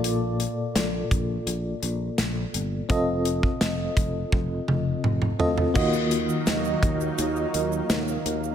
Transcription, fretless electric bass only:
X:1
M:4/4
L:1/8
Q:1/4=84
K:Eblyd
V:1 name="Fretless electric bass" clef=bass
B,,,2 B,,, B,,, B,,, B,,, B,,, G,,, | F,,,2 F,,, F,,, F,,, F,,, F,,, D,, | E,,2 E,, E,, E,, E,, E,, E,, |]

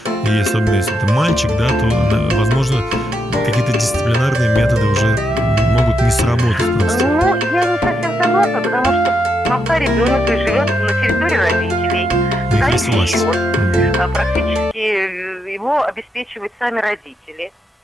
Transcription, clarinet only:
X:1
M:4/4
L:1/8
Q:1/4=147
K:F
V:1 name="Clarinet"
A c3 c d3 | c d2 c A3 z | B d3 c3 B | c e6 z |
A c3 c d2 e | f d c f4 z | B d3 c3 B | c f6 z |
A c3 c d3 |]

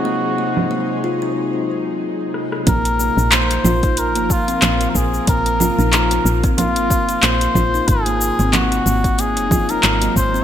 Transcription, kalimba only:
X:1
M:4/4
L:1/16
Q:"Swing 16ths" 1/4=92
K:Abmix
V:1 name="Kalimba"
B,2 B, z B,2 F E z8 | B,2 B, z B,2 F E z B, z C B,2 B, z | B,2 F E z B, z C B,2 B, z B,2 F E | z B, z C B,2 B, z B,2 F E z B, z C |]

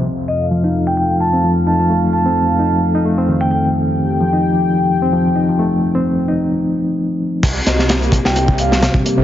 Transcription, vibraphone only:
X:1
M:4/4
L:1/16
Q:"Swing 16ths" 1/4=130
K:Fmix
V:1 name="Vibraphone"
z2 e z4 g g z a a z2 a a | z2 a6 z4 z g g z | z16 | z16 |
z2 e z4 g g z f z4 z |]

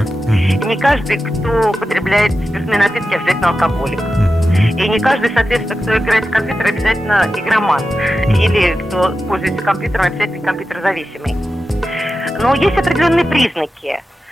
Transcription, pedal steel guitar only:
X:1
M:4/4
L:1/16
Q:"Swing 16ths" 1/4=107
K:E
V:1 name="Pedal steel guitar"
z16 | z3 F G4 B4 e3 z | z12 z2 G A- | A3 G A2 B c4 B c2 z2 |
z16 | z4 e4 c4 B2 B2 |]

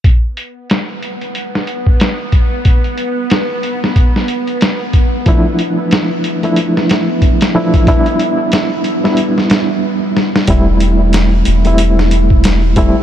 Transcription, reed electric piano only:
X:1
M:4/4
L:1/16
Q:"Swing 16ths" 1/4=92
K:Am
V:1 name="Reed electric piano"
z16 | z16 | [F,A,DE]6- [F,A,DE] [F,A,DE]6- [F,A,DE] [F,A,DE]2 | [G,B,DE]6- [G,B,DE] [G,B,DE] z8 |
[G,A,CE]6- [G,A,CE] [G,A,CE]6- [G,A,CE] [G,A,CE]2 |]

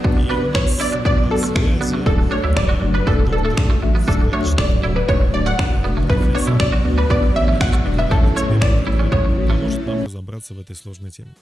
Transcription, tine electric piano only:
X:1
M:4/4
L:1/8
Q:1/4=119
K:D
V:1 name="Tine electric piano"
[B,DFd] [B,DFd] [B,DFd] [B,DFd] [B,DFd] [B,DFd] [B,DFd] [B,DFd] | [A,DFd] [A,DFd] [A,DFd] [A,DFd] [A,DFd] [A,DFd] [A,DFd] [A,DFe] | [A,DFd] [A,DFe] [A,DFA] [A,DFd] [A,DFd] [A,DFd] [A,DFd] [A,DFd] | [B,DFd] [B,DFd] [B,DFd] [B,DFd] [B,DFd] [B,DFc] [B,DFd] [B,DFd] |
[A,CEc] [A,CEc] [A,CEc] [A,CEc] [A,CEc] [A,CEF] [A,CEc] [A,CEc] |]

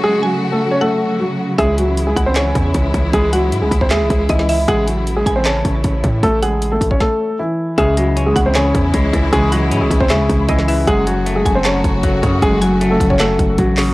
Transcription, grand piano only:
X:1
M:4/4
L:1/16
Q:1/4=155
K:C#m
V:1 name="Grand piano"
[G,G]2 [F,F]3 [A,A]2 [Cc] [A,A]4 [F,F]4 | [G,G]2 [F,F]3 [G,G]2 [^B,^B] [Cc]8 | [G,G]2 [F,F]3 [G,G]2 [^B,^B] [G,G]4 [E,E]4 | [G,G]2 [F,F]3 [G,G]2 [^B,^B] [Cc]8 |
[A,A]2 [G,G]3 [A,A]2 [Cc] [A,A]4 [E,E]4 | [G,G]2 [F,F]3 [G,G]2 [^B,^B] [Cc]8 | [G,G]2 [F,F]3 [G,G]2 [^B,^B] [G,G]4 [E,E]4 | [G,G]2 [F,F]3 [G,G]2 [^B,^B] [Cc]8 |
[G,G]2 [F,F]3 [A,A]2 [Cc] [A,A]4 [F,F]4 |]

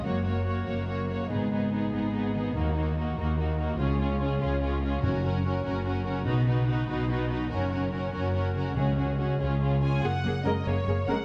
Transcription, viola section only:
X:1
M:6/8
L:1/8
Q:3/8=96
K:F#
V:1 name="Viola section"
A, A, A, A, A, A, | B, B, B, B, B, B, | A, A, A, A, A, A, | C C C C C C |
C C C C C C | D D D D D D | C C C C C C | C C C C C C |
[A,G] [A,G] [A,G] [A,G] [A,G] [A,G] |]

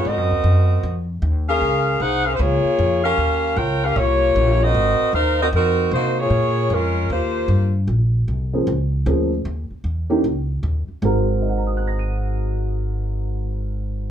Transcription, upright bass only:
X:1
M:4/4
L:1/8
Q:"Swing" 1/4=153
K:Ab
V:1 name="Upright bass" clef=bass
(3A,, _G,, E,, G,,2 F,,2 E,,2 | D,,2 C,,2 D,, z F,,2 | E,,2 D,,2 C,,2 B,,,2 | A,,, z E,,2 F,,2 C,2 |
B,,2 F,,2 E,,2 G,,2 | [K:Abmix] B,,,2 C,,2 D,,2 =D,,2 | E,, z _F,,2 D,,2 E,, z | A,,,8- |
A,,,8 |]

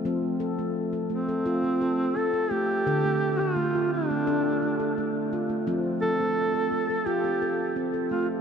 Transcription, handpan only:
X:1
M:4/4
L:1/16
Q:1/4=86
K:F
V:1 name="Handpan"
C2 A A,2 A A, A2 C A2 C A A,2 | A A,2 A A, F2 A, A2 A, A A,2 F A, | C2 A A,2 A A, A2 C A2 C A A,2 |]
V:2 name="Handpan"
F,8 F8 | D,8 D8 | F,8 F8 |]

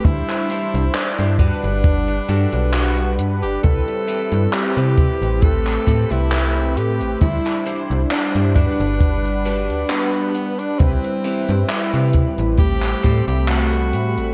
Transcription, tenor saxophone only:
X:1
M:4/4
L:1/16
Q:"Swing 16ths" 1/4=67
K:G
V:1 name="Tenor saxophone"
E4 D2 D6 F2 z G | A4 G4 A3 E3 G2 | E3 z D2 D6 B,3 D | C4 E3 z G3 G F4 |]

